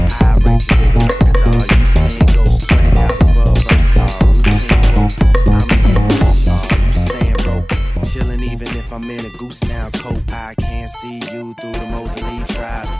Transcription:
0.10 tambourine medium
0.21 0.30 A#1 loud
0.21 kick loud
0.21 tambourine medium
0.35 tambourine soft
0.46 0.55 A#2 medium
0.46 open hi-hat loud
0.59 muted fingered electric bass stroke soft
0.59 tambourine medium
0.70 0.88 A#1 loud
0.70 kick loud
0.70 clap loud
0.70 tambourine medium
0.85 tambourine soft
0.96 1.05 A#2 loud
0.96 open hi-hat loud
1.09 cross-stick medium
1.09 tambourine medium
1.21 1.30 A#1 loud
1.21 kick loud
1.21 tambourine medium
1.35 cross-stick medium
1.35 tambourine soft
1.46 1.59 A#2 medium
1.46 open hi-hat loud
1.60 muted fingered electric bass stroke soft
1.60 tambourine medium
1.71 1.80 A#1 medium
1.71 kick loud
1.71 clap loud
1.71 tambourine medium
1.85 tambourine soft
1.95 2.05 D#2 loud
1.95 open hi-hat loud
2.10 tambourine medium
2.21 2.30 D#2 loud
2.21 kick loud
2.21 tambourine medium
2.35 tambourine soft
2.45 2.55 A#1 medium
2.45 open hi-hat loud
2.59 muted fingered electric bass stroke soft
2.59 tambourine medium
2.70 2.88 D#2 loud
2.70 kick loud
2.70 clap loud
2.70 tambourine medium
2.85 tambourine soft
2.95 3.05 A#1 loud
2.95 open hi-hat loud
3.09 cross-stick medium
3.09 tambourine medium
3.21 3.30 D#2 loud
3.21 kick loud
3.21 tambourine medium
3.35 tambourine soft
3.45 3.59 A#1 medium
3.45 open hi-hat loud
3.59 muted fingered electric bass stroke soft
3.59 tambourine medium
3.71 3.80 D#2 medium
3.71 kick loud
3.71 clap loud
3.71 tambourine medium
3.85 tambourine soft
3.96 4.05 A#1 loud
3.96 open hi-hat loud
4.10 tambourine medium
4.21 4.30 G#1 loud
4.21 kick loud
4.21 tambourine medium
4.35 tambourine soft
4.46 4.55 G#2 medium
4.46 clap medium
4.46 open hi-hat loud
4.60 muted fingered electric bass stroke soft
4.60 tambourine medium
4.71 4.88 G#1 loud
4.71 kick loud
4.71 clap loud
4.85 tambourine soft
4.96 5.05 G#2 loud
4.96 open hi-hat loud
5.10 tambourine medium
5.21 5.30 G#1 loud
5.21 kick loud
5.21 tambourine medium
5.35 cross-stick medium
5.35 tambourine soft
5.46 5.59 G#2 medium
5.46 open hi-hat loud
5.59 muted fingered electric bass stroke soft
5.59 tambourine medium
5.71 5.97 G#1 loud
5.71 kick loud
5.71 clap loud
5.71 high tom medium
5.71 tambourine medium
5.85 high tom medium
5.85 tambourine soft
5.96 6.13 G#2 loud
5.96 cross-stick medium
5.96 open hi-hat loud
6.10 snare medium
6.10 tambourine medium
6.21 6.30 F1 loud
6.21 kick loud
6.21 crash medium
6.46 6.55 F2 medium
6.46 open hi-hat loud
6.60 muted fingered electric bass stroke soft
6.71 6.88 F1 medium
6.71 kick loud
6.71 clap loud
6.96 7.05 F2 medium
6.96 open hi-hat loud
7.10 cross-stick medium
7.21 7.30 F1 loud
7.21 kick loud
7.35 cross-stick medium
7.46 7.59 F2 medium
7.46 open hi-hat loud
7.60 muted fingered electric bass stroke soft
7.71 7.80 F1 medium
7.71 kick loud
7.71 cross-stick medium
7.71 clap loud
7.96 8.05 F2 loud
7.96 open hi-hat medium
8.21 8.30 A#1 medium
8.21 kick loud
8.46 8.55 A#2 medium
8.46 open hi-hat loud
8.60 muted fingered electric bass stroke soft
8.71 8.88 A#1 medium
8.71 kick loud
8.71 clap loud
8.96 9.05 A#2 medium
8.96 open hi-hat loud
9.10 cross-stick medium
9.21 9.30 A#1 medium
9.21 kick loud
9.46 9.59 A#2 medium
9.46 open hi-hat loud
9.60 muted fingered electric bass stroke soft
9.71 9.80 A#1 medium
9.71 kick loud
9.71 clap loud
9.96 10.05 A#2 medium
9.96 open hi-hat loud

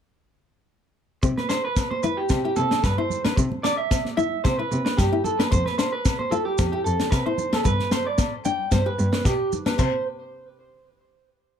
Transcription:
1.23 1.31 C3 medium
1.23 1.40 C4 medium
1.23 muted clean electric guitar stroke loud
1.23 kick medium
1.23 low conga medium
1.23 maracas medium
1.38 1.48 B4 medium
1.38 snare soft
1.38 high conga medium
1.49 1.67 D4 medium
1.49 1.63 C5 medium
1.49 snare medium
1.49 low agogo medium
1.49 maracas medium
1.65 1.90 B4 medium
1.76 1.93 C4 medium
1.76 kick medium
1.76 snare medium
1.76 low agogo medium
1.76 maracas medium
1.91 2.03 C5 medium
1.91 high conga medium
2.03 2.20 E4 medium
2.03 2.17 B4 medium
2.03 low conga medium
2.03 maracas medium
2.17 2.43 G4 medium
2.29 2.38 C3 medium
2.29 2.40 C4 medium
2.29 kick medium
2.29 snare medium
2.29 low agogo medium
2.29 maracas medium
2.45 2.61 E4 medium
2.45 2.56 G4 medium
2.56 2.65 C3 medium
2.56 2.82 A4 medium
2.56 high conga medium
2.56 maracas medium
2.71 2.88 D4 medium
2.71 snare medium
2.84 2.92 G2 medium
2.84 2.98 B4 medium
2.84 kick medium
2.84 snare medium
2.84 low agogo medium
2.84 maracas medium
2.98 3.14 E4 medium
2.98 3.24 C5 medium
2.98 high conga medium
3.10 low conga medium
3.10 maracas medium
3.25 3.33 D4 medium
3.25 3.36 B4 medium
3.25 snare medium
3.25 high conga medium
3.25 low agogo medium
3.37 3.46 C3 medium
3.37 3.54 C4 medium
3.37 muted clean electric guitar stroke loud
3.37 kick medium
3.37 low conga medium
3.37 maracas medium
3.52 high conga medium
3.63 3.80 D4 medium
3.63 3.77 D5 medium
3.63 snare medium
3.63 low agogo medium
3.63 maracas medium
3.77 4.03 E5 medium
3.91 4.08 C4 medium
3.91 kick medium
3.91 snare medium
3.91 low agogo medium
3.91 maracas loud
4.05 snare soft
4.05 high conga medium
4.17 4.34 E4 medium
4.17 4.43 E5 medium
4.17 low conga medium
4.17 maracas medium
4.44 4.53 C3 medium
4.44 4.53 C4 medium
4.44 4.58 C5 medium
4.44 kick medium
4.44 snare medium
4.44 low agogo medium
4.44 maracas medium
4.59 4.75 E4 medium
4.59 4.84 B4 medium
4.72 4.80 C3 medium
4.72 high conga medium
4.72 maracas medium
4.85 5.02 D4 medium
4.85 4.97 B4 medium
4.85 snare medium
4.97 5.06 G2 medium
4.97 5.23 G4 medium
4.97 kick medium
4.97 snare medium
4.97 low agogo medium
4.97 maracas medium
5.12 5.29 E4 medium
5.12 high conga medium
5.24 5.38 A4 medium
5.24 low conga medium
5.24 maracas medium
5.39 5.47 D4 medium
5.39 5.51 B4 medium
5.39 snare medium
5.39 high conga medium
5.39 low agogo medium
5.51 5.61 F2 medium
5.51 5.65 C5 medium
5.51 muted nylon-string guitar stroke loud
5.51 kick medium
5.51 low conga soft
5.51 maracas medium
5.66 5.78 B4 medium
5.66 snare soft
5.66 high conga medium
5.78 5.95 D4 medium
5.78 5.92 C5 medium
5.78 snare medium
5.78 low agogo medium
5.78 maracas medium
5.92 6.18 B4 medium
6.05 6.22 C4 medium
6.05 kick medium
6.05 snare medium
6.05 low agogo medium
6.05 maracas medium
6.19 6.31 C5 medium
6.19 high conga medium
6.31 6.48 F4 medium
6.31 6.45 A4 medium
6.31 low conga medium
6.31 maracas medium
6.45 6.71 G4 medium
6.58 6.67 F2 medium
6.58 6.67 C4 medium
6.58 kick medium
6.58 snare medium
6.58 low agogo medium
6.58 maracas loud
6.72 6.89 E4 medium
6.72 6.84 G4 medium
6.84 6.94 F2 medium
6.84 7.10 A4 medium
6.84 maracas medium
7.00 7.16 D4 medium
7.00 snare medium
7.11 7.20 C3 medium
7.11 7.25 B4 medium
7.11 kick medium
7.11 snare medium
7.11 low agogo medium
7.11 maracas medium
7.26 7.43 E4 medium
7.26 7.52 C5 medium
7.26 high conga medium
7.38 low conga medium
7.38 maracas medium
7.53 7.65 A4 medium
7.53 muted nylon-string guitar stroke medium
7.53 snare medium
7.53 high conga medium
7.53 low agogo medium
7.64 7.73 G2 medium
7.64 7.81 B3 medium
7.64 7.91 B4 loud
7.64 kick medium
7.64 low conga soft
7.64 maracas medium
7.80 snare soft
7.80 high conga medium
7.91 8.08 C4 medium
7.91 8.06 C5 medium
7.91 snare medium
7.91 low conga medium
7.91 low agogo medium
7.91 maracas medium
8.07 8.32 D5 medium
8.18 8.35 B3 medium
8.18 kick medium
8.18 snare medium
8.18 low agogo medium
8.18 maracas loud
8.45 8.62 D4 medium
8.45 8.71 G5 medium
8.45 low conga medium
8.45 maracas medium
8.72 8.80 G2 loud
8.72 8.81 B3 medium
8.72 8.86 C5 medium
8.72 kick medium
8.72 snare medium
8.72 low agogo medium
8.72 maracas medium
8.86 9.02 G4 medium
8.86 9.11 B4 medium
8.99 9.07 G2 medium
8.99 high conga medium
8.99 maracas medium
9.12 9.29 D4 medium
9.12 9.25 B4 medium
9.12 snare medium
9.25 9.33 B2 loud
9.25 9.51 G4 medium
9.25 kick medium
9.25 snare medium
9.25 low agogo medium
9.25 maracas medium
9.52 low conga medium
9.52 maracas medium
9.66 9.74 D4 medium
9.66 9.78 B4 medium
9.66 snare medium
9.66 high conga medium
9.66 low agogo medium
9.78 9.87 C3 medium
9.78 9.94 C4 medium
9.78 10.04 C5 medium
9.78 kick medium
9.78 china medium
9.78 high conga medium
9.78 low agogo loud
9.78 maracas medium

